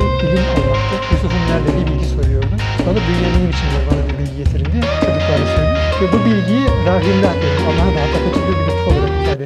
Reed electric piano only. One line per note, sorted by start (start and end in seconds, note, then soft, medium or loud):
1.47 2.19 A#3 medium
1.47 2.20 C4 medium
1.47 2.20 D#4 medium
1.47 2.20 F#4 medium
3.15 3.33 A#3 medium
3.15 3.33 C4 medium
3.15 3.34 D#4 medium
3.15 3.34 F#4 medium
5.36 5.55 A#3 medium
5.36 5.55 C#4 medium
5.36 5.55 F4 medium
5.36 5.56 G4 medium
7.59 8.11 A#3 medium
7.59 8.11 C#4 medium
7.59 8.12 F4 medium
7.59 8.12 G4 medium
8.14 8.33 A#3 medium
8.14 8.33 C#4 medium
8.14 8.33 F4 medium
8.14 8.34 G4 medium
8.90 9.35 A#3 medium
8.90 9.35 C#4 soft
8.90 9.35 F4 soft
8.90 9.35 G4 medium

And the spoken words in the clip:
ilim almaktı. Yusuf'um nerede diye bilgi soruyordu. Sonra da Bünyamin'im için diyor bana diyor bilgi getirin diye çocuklarına söylüyor. Ve bu bilgiyi rahillah diyor. Yani Allah'ın rahatlatıcı diyor bir lütfu olarak ifade